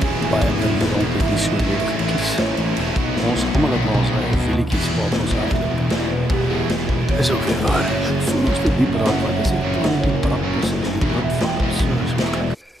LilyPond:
<<
  \new Staff \with { instrumentName = "Marimba" } { \time 4/4 \key b \mixolydian \tempo 4 = 153 <gis' gis''>8 <gis' gis''>4 <e' e''>4. <e' e''>8 <dis' dis''>8 | <e' e''>8 <e' e''>4. <cis' cis''>4. <dis' dis''>8~ | <dis' dis''>2. r4 | \key e \lydian r4. d''8 e''4 d''8 b'8 |
g'8 gis'4 r8 cis''4. e''8 | cis''8 gis'8 cis''8 cis''8 \tuplet 3/2 { r4 e''8 fis''8 cis''8 e''8 } | \tuplet 3/2 { fis''8 cis''8 e''8 fis''8 cis''8 ais'8~ } ais'4. r8 | r8 e''8 g''2 e''8 d''8 | }
  \new Staff \with { instrumentName = "Distorted electric guitar" } { \time 4/4 \key b \mixolydian <e gis b e'>4. <e gis b e'>2~ <e gis b e'>8 | <a, e a cis' e'>4. <a, e a cis' e'>2 <b, dis fis b dis'>8~ | <b, dis fis b dis'>4 <b, dis fis b dis'>2~ <b, dis fis b dis'>8 r8 | \key e \lydian <e gis b e'>1 |
<e gis b e'>2.~ <e gis b e'>8 <fis ais cis' fis'>8~ | <fis ais cis' fis'>2.~ <fis ais cis' fis'>8 <fis ais cis' fis'>8~ | <fis ais cis' fis'>2.~ <fis ais cis' fis'>8 r8 | <e gis b e'>1 | }
  \new Staff \with { instrumentName = "Distorted electric guitar" } { \clef bass \time 4/4 \key b \mixolydian <e, b, e>1 | <a, e a>2.~ <a, e a>8 <b, fis b>8~ | <b, fis b>2.~ <b, fis b>8 r8 | \key e \lydian <e, b, e>8 <e, b,>8 <e, b,>8 <e, b, e>8 <e, b,>8 <e, b,>8 <e, b, e>8 <e, b,>8 |
<e, b,>8 <e, b, e>8 <e, b,>8 <e, b,>8 <e, b,>8 <e, b, e>8 <e, b,>8 <fis, cis fis>8 | <fis, cis fis>8 <fis, cis>8 <fis, cis>8 <fis, cis fis>8 <fis, cis>8 <fis, cis>8 <fis, cis fis>8 <fis, cis>8 | <fis, cis>8 <fis, cis fis>8 <fis, cis>8 <fis, cis>8 <fis, cis>8 <fis, cis fis>8 <fis, cis>8 <fis, cis>8 | <e, b, e>8 <e, b,>8 <e, b,>8 <e, b, e>8 <e, b,>8 <e, b,>8 <e, b, e>8 <e, b,>8 | }
  \new Staff \with { instrumentName = "Overdriven electric guitar" } { \clef bass \time 4/4 \key b \mixolydian <e, b, e>2 <e, b, e>2 | <a, e a>2 <a, e a>4. <b, fis b>8~ | <b, fis b>4. <b, fis b>2 r8 | \key e \lydian <e, b, e>8 <e, b,>8 <e, b,>8 <e, b, e>8 <e, b,>8 <e, b,>8 <e, b, e>8 <e, b,>8 |
<e, b,>8 <e, b, e>8 <e, b,>8 <e, b,>8 <e, b,>8 <e, b, e>8 <e, b,>8 <fis, cis fis>8 | <fis, cis fis>8 <fis, cis>8 <fis, cis>8 <fis, cis fis>8 <fis, cis>8 <fis, cis>8 <fis, cis fis>8 <fis, cis>8 | <fis, cis>8 <fis, cis fis>8 <fis, cis>8 <fis, cis>8 <fis, cis>8 <fis, cis fis>8 <fis, cis>8 <fis, cis>8 | <e, b, e>8 <e, b,>8 <e, b,>8 <e, b, e>8 <e, b,>8 <e, b,>8 <e, b, e>8 <e, b,>8 | }
  \new Staff \with { instrumentName = "Picked electric bass" } { \clef bass \time 4/4 \key b \mixolydian e,,8 e,,8 cis,8 e,,8 e,,8 e,,8 gis,,4 | a,,4 a,,8 a,,8 a,,8 a,,8 e,,8 b,,8 | a,,8 b,,8 a,8 b,,8 b,,8 b,,8 b,4 | \key e \lydian e,,8 e,,8 e,,8 e,,8 e,,8 e,,8 e,,4 |
e,,4 e,,4 e,,4 e,,8 fis,,8 | fis,,8 fis,,8 fis,,8 fis,,8 fis,,8 fis,,8 fis,,4 | fis,,4 fis,,4 fis,,4 fis,,8 fis,,8 | e,,8 e,,8 e,,8 e,,8 e,,8 e,,8 e,,4 | }
  \new DrumStaff \with { instrumentName = "Drums" } \drummode { \time 4/4 <cymc bd>8 cymc8 <cymc bd>8 cymc8 <cymc sn>8 cymc8 <cymc bd>8 cymc8 | <cymc bd>8 cymc8 cymc8 cymc8 <cymc sn>8 cymc8 cymc8 <cymc bd>8 | sn8 sn8 bd8 tommh8 toml4 <bd tomfh>8 tomfh8 | <cymc bd>4 <cymc sn>8 bd8 <cymc bd>4 <cymc sn>4 |
<cymc bd>4 <cymc sn>8 bd8 <cymc bd>4 <cymc sn>8 <cymc bd>8 | cymc4 <cymc sn>8 bd8 <cymc bd>4 <cymc sn>4 | <cymc bd>4 <cymc sn>8 bd8 <cymc bd>4 <cymc sn>8 sn8 | <cymc bd>4 <cymc sn>8 bd8 <cymc bd>4 <cymc sn>4 | }
>>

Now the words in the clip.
Baie min hier rond het die soort lewe gekies. Ons almal het maar ons eie wielietjies waarop ons hardloop. Is ook weer waar. Voor ons te diep raak, wat is jou plan met die brandblussers en die noodvakkels? So is maklik.